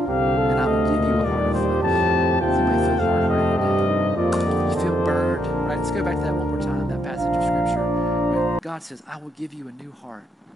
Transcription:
0.08 0.67 C2 medium
0.08 0.68 D3 soft
0.08 0.68 C4 medium
0.08 0.39 G4 medium
0.08 0.68 F5 medium
0.38 0.97 A4 medium
0.66 1.23 D2 medium
0.66 0.97 C3 medium
0.66 1.26 A3 soft
0.66 1.26 D#5 medium
0.96 1.82 A#2 medium
1.24 1.81 D#2 medium
1.24 1.66 G3 medium
1.24 2.42 G4 medium
1.24 1.53 D5 medium
1.54 1.82 C5 medium
1.83 2.40 F2 medium
1.83 2.43 A2 medium
1.83 2.40 C4 medium
1.83 2.40 A5 medium
2.41 2.99 D#2 medium
2.41 2.99 C3 medium
2.41 2.72 C4 medium
2.41 3.01 F4 medium
2.41 3.01 G5 medium
2.71 3.01 A#3 medium
2.99 3.57 F2 medium
2.99 4.18 C3 medium
2.99 3.60 A3 medium
2.99 3.57 A4 medium
2.99 3.29 F5 medium
3.29 3.58 D#5 medium
3.58 4.16 G2 soft
3.58 4.18 G3 soft
3.58 3.87 G4 medium
3.58 4.15 D#5 medium
3.88 4.15 D#4 soft
4.16 4.75 F2 soft
4.16 4.46 F3 soft
4.16 4.78 A#3 soft
4.16 4.29 F4 soft
4.16 4.75 D5 medium
4.46 4.77 D3 medium
4.46 4.76 G4 soft
4.75 5.35 F2 soft
4.75 5.07 D#3 soft
4.75 5.36 C4 soft
4.75 5.38 A4 medium
4.75 5.35 C5 medium
5.06 5.38 F3 soft
5.36 5.96 A#1 soft
5.36 5.91 D3 soft
5.36 6.88 D4 soft
5.36 6.85 D4 soft
5.36 6.84 A#4 medium
5.97 6.59 D2 soft
5.97 6.25 D3 soft
6.28 6.41 F3 soft
6.57 7.00 C2 soft
6.57 6.87 G3 soft
6.88 7.17 F3 soft
7.17 8.59 A#1 soft
7.17 7.72 F3 soft
7.17 7.72 D4 soft
7.17 7.78 F5 medium
7.17 7.73 A#5 soft
7.76 8.59 F3 medium
7.76 8.59 D4 soft
7.76 8.34 D5 medium
7.76 8.59 A#5 soft
8.35 8.59 C5 medium

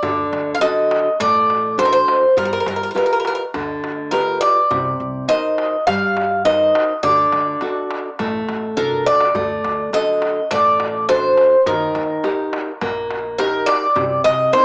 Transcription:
0.00 0.24 D2 medium
0.00 0.60 D3 medium
0.00 0.51 D5 medium
0.00 darbuka dum loud
0.18 darbuka tek soft
0.33 0.53 D2 loud
0.33 darbuka tek medium
0.55 0.61 F5 medium
0.61 1.08 D3 soft
0.61 1.08 F#4 soft
0.61 1.09 A4 medium
0.61 1.20 D#5 medium
0.61 darbuka tek medium
0.91 darbuka tek medium
1.20 2.02 A1 medium
1.20 1.77 A3 medium
1.20 1.75 D5 loud
1.20 darbuka tek medium
1.20 darbuka dum medium
1.50 darbuka tek medium
1.78 2.25 D4 soft
1.78 2.25 F#4 soft
1.78 2.26 A4 soft
1.78 1.85 C5 medium
1.78 darbuka tek medium
1.85 1.92 A#4 medium
1.93 2.34 C5 medium
2.08 darbuka tek medium
2.37 2.58 G1 medium
2.37 2.94 G3 medium
2.37 2.44 A#4 medium
2.37 darbuka dum medium
2.45 2.52 A#4 medium
2.53 2.59 A#4 medium
2.53 darbuka tek soft
2.60 2.67 A#4 medium
2.67 2.87 G1 medium
2.67 2.74 A#4 medium
2.67 darbuka tek medium
2.76 2.82 A#4 soft
2.83 2.90 A#4 soft
2.91 3.42 F4 medium
2.91 2.96 A#4 soft
2.95 3.42 G4 soft
2.95 3.04 A#4 soft
2.95 3.42 B4 medium
2.95 darbuka tek medium
3.06 3.11 A#4 soft
3.13 3.18 A#4 medium
3.20 3.26 A#4 soft
3.25 3.34 A#4 medium
3.25 darbuka tek medium
3.35 3.42 A#4 medium
3.54 4.36 D2 medium
3.54 4.11 D3 medium
3.54 darbuka tek medium
3.54 darbuka dum medium
3.84 darbuka tek medium
4.11 4.59 F4 soft
4.11 4.59 G4 soft
4.11 4.40 A#4 medium
4.11 4.59 B4 medium
4.11 darbuka tek medium
4.41 5.25 D5 medium
4.41 darbuka tek medium
4.70 4.91 C2 loud
4.70 5.27 C3 medium
4.70 darbuka dum medium
4.86 darbuka tek soft
5.00 5.20 C2 medium
5.28 5.75 D#4 soft
5.28 5.75 A#4 soft
5.28 5.75 C5 medium
5.28 5.86 D#5 loud
5.28 darbuka tek medium
5.58 darbuka tek medium
5.87 6.69 G2 medium
5.87 6.44 G3 medium
5.87 6.45 F5 loud
5.87 darbuka tek medium
5.87 darbuka dum medium
6.17 darbuka tek medium
6.45 6.92 D#4 medium
6.45 6.92 A#4 soft
6.45 6.92 C5 medium
6.45 7.03 D#5 medium
6.45 darbuka tek medium
6.75 darbuka tek medium
7.03 7.24 D2 medium
7.03 7.60 D3 medium
7.03 8.16 D5 medium
7.03 darbuka dum loud
7.19 darbuka tek soft
7.32 7.53 D2 medium
7.32 darbuka tek medium
7.47 darbuka tek soft
7.61 8.08 D4 soft
7.61 8.08 F#4 soft
7.61 8.09 A4 medium
7.61 darbuka tek medium
7.76 darbuka tek soft
7.91 darbuka tek medium
8.06 darbuka tek soft
8.19 8.40 A1 medium
8.19 8.76 A3 medium
8.19 darbuka tek medium
8.19 darbuka dum medium
8.49 8.75 A1 medium
8.49 darbuka tek medium
8.77 9.04 C2 medium
8.77 9.24 D4 soft
8.77 9.24 F#4 soft
8.77 9.24 A4 medium
8.77 9.04 A#4 medium
8.77 darbuka dum medium
8.92 darbuka dum medium
9.06 9.33 D2 medium
9.06 9.94 D5 loud
9.06 darbuka tek medium
9.21 darbuka tek medium
9.35 9.56 D2 medium
9.35 9.92 A3 medium
9.35 darbuka dum loud
9.50 darbuka tek soft
9.65 9.85 D2 medium
9.65 darbuka tek medium
9.93 10.39 D3 medium
9.93 10.40 F#4 soft
9.93 10.40 A4 medium
9.93 10.51 D#5 loud
9.93 darbuka tek medium
10.22 darbuka tek medium
10.51 11.32 A1 medium
10.51 11.07 A3 medium
10.51 11.05 D5 medium
10.51 darbuka tek medium
10.51 darbuka dum medium
10.80 darbuka tek medium
11.09 11.55 D4 soft
11.09 11.55 F#4 soft
11.09 11.55 A4 medium
11.09 11.68 C5 medium
11.09 darbuka tek medium
11.37 darbuka tek medium
11.66 11.87 D#2 loud
11.66 12.23 D#3 medium
11.66 12.78 A#4 medium
11.66 darbuka dum loud
11.81 darbuka tek soft
11.95 12.16 D#2 medium
11.95 darbuka tek medium
12.23 12.70 D#4 soft
12.23 12.70 G4 soft
12.23 12.71 A#4 medium
12.23 darbuka tek medium
12.53 darbuka tek medium
12.81 13.62 A#1 medium
12.81 13.37 A#3 medium
12.81 darbuka tek medium
12.81 darbuka dum medium
13.11 darbuka tek medium
13.38 13.85 D#4 medium
13.38 13.85 G4 soft
13.38 13.69 A#4 medium
13.38 13.85 A#4 medium
13.38 darbuka tek medium
13.66 14.21 D5 loud
13.66 darbuka tek medium
13.96 14.17 C2 medium
13.96 14.52 C3 medium
13.96 darbuka dum loud
14.11 darbuka tek soft
14.24 14.45 C2 medium
14.24 14.53 D#5 loud
14.24 darbuka tek medium
14.53 14.64 A#3 soft
14.53 14.64 C4 soft
14.53 14.64 D#4 medium
14.53 14.64 C5 medium
14.53 darbuka tek medium

